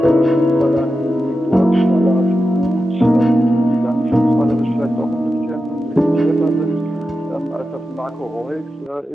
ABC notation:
X:1
M:4/4
L:1/8
Q:"Swing 16ths" 1/4=81
K:Bdor
V:1 name="Felt piano"
[^DB]2 z6 | z8 | z8 |]
V:2 name="Felt piano"
[C,B,E] z3 [F,^A,E]3 z | [B,,^A,^D]3 [B,,A,D] z4 | [E,G,D]3 z4 z |]